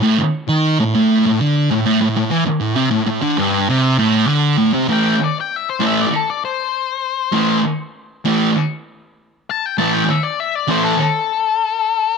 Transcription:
<<
  \new Staff \with { instrumentName = "Lead electric guitar" } { \time 4/4 \key a \minor \tempo 4 = 98 r1 | r1 | g''8 d''16 g''16 e''16 c''16 e''16 d''16 a'16 d''16 c''4.~ | c''8 r2. a''16 g''16 |
a''16 g''16 e''16 d''16 e''16 d''16 c''16 a'16 a'2 | }
  \new Staff \with { instrumentName = "Distorted electric guitar" } { \clef bass \time 4/4 \key a \minor a,16 r8 dis8 a,16 a,8 a,16 d8 a,16 a,16 a,16 a,16 e16 | r16 a,16 c16 a,16 a,16 d16 g,8 c8 a,8 d8 a,16 c16 | <a, e a>8 r4 <a, e a>8 r2 | <a, e a>8 r4 <a, e a>8 r2 |
<a, e a>8 r4 <a, e a>8 r2 | }
>>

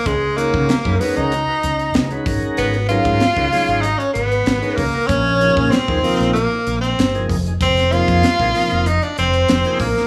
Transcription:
<<
  \new Staff \with { instrumentName = "Flute" } { \time 4/4 \key aes \lydian \tempo 4 = 95 aes'8 bes'4 ces''16 ees''4.~ ees''16 r8 | ces''8 f''4. ees''16 des''16 ces''4 bes'8 | des''4 c''4 bes'8. c''8. r8 | c''8 f''4. ees''16 d''16 c''4 bes'8 | }
  \new Staff \with { instrumentName = "Tonewheel organ" } { \time 4/4 \key aes \lydian r8 <ees aes des' ges' des''>8 r16 <ees aes des' ges' ces''>16 <ees aes des' ges' bes'>8 r16 <ges' ces''>16 r8. <ees aes des' ges' ces''>16 <ees aes des' ges' bes'>8~ | <ees aes des' ges' bes'>16 r16 <ees ges aes des' bes'>8 r16 <ees aes des' ges' bes'>16 <ees ges aes des' aes'>8 r16 <ges' bes'>16 r8. <ees aes des' ges' bes'>16 r16 <ges' bes'>16 | r8 <des f bes ees' aes'>8 r16 <c f bes ees' aes'>16 <c f bes ees' f'>8 r16 <ees' f'>16 r8. <c f bes ees' aes'>16 r16 <ees' aes'>16 | r8 <c f bes ees' aes'>8 r16 <c f bes ees' aes'>16 <c f bes ees' f'>8 r16 <ees' f'>16 r8. <c f bes ees' aes'>16 r16 <ees' f'>16 | }
  \new Staff \with { instrumentName = "Tenor saxophone" } { \time 4/4 \key aes \lydian aes8 bes4 ces'16 ees'4.~ ees'16 r8 | ces'8 f'4. ees'16 des'16 ces'4 bes8 | des'4 c'4 bes8. c'8. r8 | c'8 f'4. ees'16 d'16 c'4 bes8 | }
  \new Staff \with { instrumentName = "Fretless electric bass" } { \clef bass \time 4/4 \key aes \lydian des,8. des16 r16 ges,16 r16 des,8 r16 des,8 des,16 r16 aes,,16 r16 | aes,,8. aes,16 r16 des,16 r16 aes,,8 r16 aes,,8 aes,,16 r16 des,16 r16 | bes,,8. bes,16 r16 ees,16 r16 bes,,8 r16 bes,,8 g,,8 f,,8 | f,,8. f,16 r16 bes,,16 r16 f,,8 r16 f,,8 f,,16 r16 bes,,16 r16 | }
  \new DrumStaff \with { instrumentName = "Drums" } \drummode { \time 4/4 <hh bd>8 hh16 bd16 <hh sn>16 bd16 <hho sn>16 hh16 hh8 hh16 hh16 <hh sn>16 hh16 <hho bd>16 hh16 | hh16 hh16 hh16 <hh bd>16 <hh sn>16 bd16 <hho sn>16 hh16 hh16 hh16 hh16 hh16 <hh sn>16 hh16 <hho bd>8 | <hh bd>8 hh16 bd16 <hh sn>16 bd16 hho16 <hh sn>16 hh8 hh16 hh16 <hh sn>16 hh16 <hho bd>16 hh16 | <hh bd>16 <hh sn>16 hh16 <hh bd>16 <hh sn>16 bd16 <hho sn>16 hh16 hh16 hh16 hh16 hh16 <hh sn>16 hh16 <hho bd>16 sn16 | }
>>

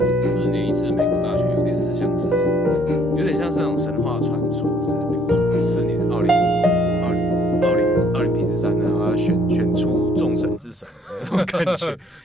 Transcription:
\new Staff \with { instrumentName = "Grand piano" } { \time 4/4 \key bes \mixolydian \tempo 4 = 90 << { b'4. ees''8 d''4. b'8 | bes'2.~ bes'8 r8 | bes'4. f''8 ees''4. c''8 | bes'2.~ bes'8 r8 | } \\ { \tuplet 3/2 { b,,8 <f d' g'>8 <f d' g'>8 <f d' g'>8 <f d' g'>8 <f d' g'>8 b,,8 <f d' g'>8 <f d' g'>8 <f d' g'>8 <f d' g'>8 <f d' g'>8 } | \tuplet 3/2 { ees,8 <ees d' g'>8 <ees d' g'>8 <ees d' g'>8 <ees d' g'>8 <ees d' g'>8 bes,8 <ees d' g'>8 <ees d' g'>8 <ees d' g'>8 <ees d' g'>8 <ees d' g'>8 } | \tuplet 3/2 { bes,,8 <f ees' aes'>8 <f ees' aes'>8 <f ees' aes'>8 <f ees' aes'>8 <f ees' aes'>8 f,8 <f ees' aes'>8 <f ees' aes'>8 <f ees' aes'>8 <f ees' aes'>8 <f ees' aes'>8 } | \tuplet 3/2 { bes,,8 <f ees' aes'>8 <f ees' aes'>8 <f ees' aes'>8 <f ees' aes'>8 <f ees' aes'>8 f,8 <f ees' aes'>8 <f ees' aes'>8 <f ees' aes'>8 <f ees' aes'>8 <f ees' aes'>8 } | } >> }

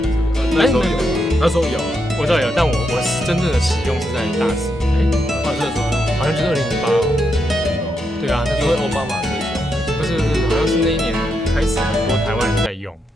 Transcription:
<<
  \new Staff \with { instrumentName = "Steel-string acoustic guitar" } { \time 4/4 \key a \major \tempo 4 = 189 r4. dis'8 e'8 f'8 fis'8 gis'8 | a'8 b'8 d''8 e''8 fis''8 e''8 d''8 cis''8 | dis''8 cis''8 dis''8 e''8 dis''8 cis''8 b'8 a'8 | gis'8 b'8 cis''8 bes'8 b'4 r4 |
d''8 e''8 fis''8 gis''8 fis''8 e''8 d''8 cis''8 | dis''8 cis''8 b'8 bes'8 a'8 gis'8 b'8 dis''8 | d''8 r4. d''8 dis''8 e''8 fis''8 | a''8 gis''8 fis''8 e''8 fis''8 cis''8 a'8 fis'8 |
e'8 fis'8 a'8 b'8 cis''8 e''8 r4 | b'8 a'8 cis''8 d''8 e''8 gis'8 b'8 e''8 | }
  \new Staff \with { instrumentName = "Mandolin" } { \time 4/4 \key a \major r1 | r1 | r1 | r1 |
r1 | r1 | r1 | r1 |
r4 <a e' cis'' a''>8 r4. <a e' cis'' a''>8 r8 | r4 <b e' b' gis''>8 r4. <b e' b' gis''>8 r8 | }
  \new Staff \with { instrumentName = "Steel-string acoustic guitar" } { \time 4/4 \key a \major << { r4 <e a cis' e'>8 <cis' e'>8 r4 <e a cis' e'>4 | r4 <d a d' fis'>4 r4 <d a d' fis'>4 | r4 <fis b dis' fis'>4 r4 <fis b dis' fis'>4 | r4 <e gis b e'>4 r4 <e gis b e'>4 |
r4 <d a d' fis'>8 <d' fis'>8 r4 <d a d' fis'>8 <d' fis'>8 | r4 <dis a b fis'>8 <b fis'>8 r4 <dis a b fis'>4 | r4 <d gis b e'>4 r4 <d gis b e'>4 | r4 <fis a cis' fis'>8 <cis' fis'>8 r2 |
r4 <e a cis' e'>4 r4 <e a cis' e'>8 <cis' e'>8 | r4 <e gis b e'>8 <b e'>8 r4 <e gis b e'>4 | } \\ { a,2 e,2 | d2 a,2 | b,2 fis,2 | e,2 b,2 |
d2 a,2 | b,2 fis,2 | e,2 b,2 | fis,2 fis,4 gis,4 |
a,2 e,2 | e,2 b,2 | } >> }
  \new Staff \with { instrumentName = "Upright bass" } { \clef bass \time 4/4 \key a \major a,,2 e,,2 | d,2 a,,2 | b,,4 b,,4 cis,4 dis,4 | e,2 b,,4 cis,4 |
d,2 a,,2 | b,,4 b,,4 cis,4 dis,4 | e,2 b,,2 | fis,4 d,4 cis,4 b,,4 |
a,,2 e,,2 | e,,4 fis,,4 gis,,4 a,,4 | }
>>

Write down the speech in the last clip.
呃，那时候有了，那时候有了，我知道有，但我我是真正的使用是在大四，哎，换色的时候用什么？好像就是二零零八哦，真的哦。对啊，那时因候为奥巴马所以使用 Facebook，不是不是，好像是那一年开始，很多台湾人在用，